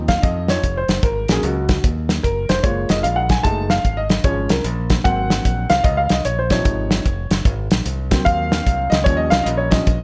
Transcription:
Already playing: D#2 F3 C4 D#4
0.08 F5, kick, snare, closed hi-hat
0.22 F2 D#5, kick, closed hi-hat
0.48 F3 C4 D#4 C#5, snare, closed hi-hat
0.63 F1, kick, closed hi-hat
0.77 C5
0.88 F#1, snare, closed hi-hat
1.03 G#1 A#4, kick, closed hi-hat
1.28 A#1 F#3 A#3 C#4 G#4, snare, closed hi-hat
1.43 C#2 F#4, closed hi-hat
1.69 kick, snare, closed hi-hat
1.84 D#2, kick, closed hi-hat
2.09 snare, closed hi-hat
2.23 F#1 A#4, kick, closed hi-hat
2.49 F1 C5, snare, closed hi-hat
2.63 F#1 G#3 A#3 F4 C#5, kick, closed hi-hat
2.89 F1 D#5, snare, closed hi-hat
3.03 A#1 F5, closed hi-hat
3.16 F#5
3.29 G#5, kick, snare, closed hi-hat
3.43 F#1 G#3 A3 D#4 A5, kick, closed hi-hat
3.70 F5, snare, closed hi-hat
3.84 G#1, kick, closed hi-hat
3.97 D#5
4.09 snare, closed hi-hat
4.24 G#1 F3 G#3 C#4 C#5, kick, closed hi-hat
4.49 C2 A#4, snare, closed hi-hat
4.64 A#1, closed hi-hat
4.90 kick, snare, closed hi-hat
5.04 G#1 F#3 A#3 C4 F#5, kick, closed hi-hat
5.30 snare, closed hi-hat
5.45 A#1, kick, closed hi-hat
5.70 C2 F5, snare, closed hi-hat
5.84 C#2 D#5, kick, closed hi-hat
5.97 F5
6.09 C2 D#5, snare, closed hi-hat
6.25 A#1 C#5, closed hi-hat
6.39 C5
6.50 C3 F3 D#4 C#5, kick, snare, closed hi-hat
6.65 G#1, kick, closed hi-hat
6.91 snare, closed hi-hat
7.06 F1, kick, closed hi-hat
7.31 F#1, snare, closed hi-hat
7.45 G#1, kick, closed hi-hat
7.71 A#1, snare, closed hi-hat
7.86 C2, closed hi-hat
8.11 F#3 A#3 C4, kick, snare, closed hi-hat
8.25 D#2 F5, kick, closed hi-hat
8.52 snare, closed hi-hat
8.67 C2, kick, closed hi-hat
8.90 C#2 D#5, snare, closed hi-hat
9.04 D#2 F3 G3 C#4 C#5, kick, closed hi-hat
9.17 D#5
9.30 C2 F5, snare, closed hi-hat
9.44 A#1 D#5, closed hi-hat
9.57 C#5
9.71 F3 G3 C#4 D#5, kick, snare, closed hi-hat
9.87 A#1, kick, closed hi-hat

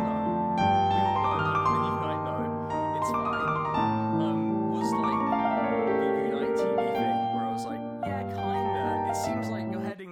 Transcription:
Already playing: F2 F3 A3 D4 F4 C5 D5 E5 F5 G5 A5 A#5 C6
0.26 F3
0.58 G2 G5
0.91 A5
0.98 G3
1.05 A#5
1.16 C6
1.24 D6
1.31 D#3 D#6
1.39 F6
1.45 D#6
1.55 D6
1.65 A#3 C6
2.03 D#4
2.38 A#3
2.70 D#4 A#5
3.02 C6
3.08 A#3
3.14 D6
3.25 D#6
3.33 F6
3.40 D#3 D#6
3.48 D6
3.56 C6
3.65 A#5
3.74 A2 A5
4.13 E3
4.49 G3
4.81 A#3 A#5
4.92 C#6
5.04 D6
5.12 C#6
5.20 C#4 A#5
5.27 A5
5.32 F5
5.39 G5
5.45 F5
5.50 E5
5.57 A#3 D5
5.64 C#5
5.71 A#4
5.79 A4
5.87 C#4 G4
6.26 A#3
6.42 A#4
6.59 G3 D5
6.78 F5
6.95 A#2 G5
7.33 A#3
7.69 A#3 D4
8.03 G2 F5
8.38 G5
8.44 G3
8.54 A#5
8.65 A5
8.75 A#5
8.83 A#3 D#4 A5
8.96 G5
9.09 F5
9.24 A2 E5
9.67 G3

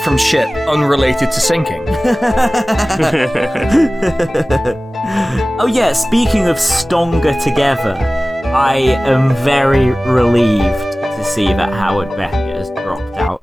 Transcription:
Already playing: A2 A4 A5
0.10 A3 C4 E4 A4 C5 E5 A5, bombo low
0.54 E4 A4 E5 A5, bombo low
0.75 E4 A4 A5
0.97 A3 C4 E4 A4 C5 E5 A5, bombo low
1.42 E4 A4 C5 E5 A5
1.65 E4 A4 A5
1.86 E4 A4 C5 D5 E5 A5, bombo low
2.30 E4 A4 C5 E5 A5, bombo low
2.52 E4 A4 A5
2.73 C3 E4 G4 C5 E5 G5, bombo low
3.18 E4 C5 D5 E5 G5
3.40 E4 C5 G5
3.60 G3 C4 E4 G4 C5 E5 G5, bombo low
4.06 E4 C5 E5 G5, bombo low
4.28 E4 C5 G5
4.49 A2 E4 A4 C5 E5 A5, bombo low
4.93 E4 C5 E5 A5
5.16 E4 C5 A5
5.37 A3 C4 E4 A4 C5 E5 A5, bombo low
5.81 E4 C5 E5 A5, bombo rim
6.04 E4 C5 A5
6.25 E2 E4 G#4 B4 E5 G#5, bombo low
6.68 B2 E4 B4 E5 G5 G#5, bombo low
6.90 E4 B4 G#5
7.12 B3 E4 G#4 B4 E5 G#5 A5, bombo low
7.18 G#5
7.55 B2 E4 B4 E5 G#5, bombo rim
7.78 E4 B4 G#5
7.93 G5
7.99 E3 E4 G#4 B4 E5 G#5, bombo low
8.42 B2 E4 B4 D5 E5 G#5, bombo low
8.65 E4 B4 G#5
8.81 G5
8.86 G#3 E4 G#4 B4 E5 G#5, bombo low
9.29 B2 E4 B4 D5 E5 G#5, bombo rim
9.51 E4 B4 G#5
9.73 G2 G4 B4 D5 G5 B5, bombo low
10.16 D3 B4 D5 G5 B5, bombo low
10.38 B4 D5 B5
10.60 D4 G4 B4 D5 G5 B5, bombo low
11.02 D3 B4 D5 G5 B5, bombo rim
11.24 B4 D5 B5
11.46 G3 G4 B4 D5 G5 B5, bombo low
11.89 D3 B4 D5 G5 B5
12.10 B4 D5 B5
12.32 B3 G4 B4 D5 G5 B5, bombo low
12.76 D3 B4 D5 G5 B5, bombo rim
12.97 B4 D5 B5, bombo low
13.13 G5
13.19 F2 A4 C5 F5, bombo low

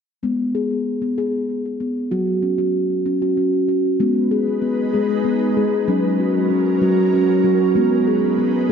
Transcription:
0.23 G#3 B3
0.55 G#4
1.02 B3
1.18 G#4
1.80 B3
2.11 F#3 F#4
2.42 C#4
2.58 F#4
3.06 C#4
3.22 F#4
3.37 C#4
3.68 F#4
3.98 G#3 B3 D#4 B4
4.31 G#4
4.62 B3
4.93 G#3 G#4
5.25 B3
5.57 G#3 G#4
5.87 F#3 C#4 A#4
6.20 F#4
6.50 C#4
6.82 F#3 F#4
7.14 C#4
7.44 F#3 F#4
7.74 G#3 B3 D#4 B4
8.07 G#4
8.38 B3

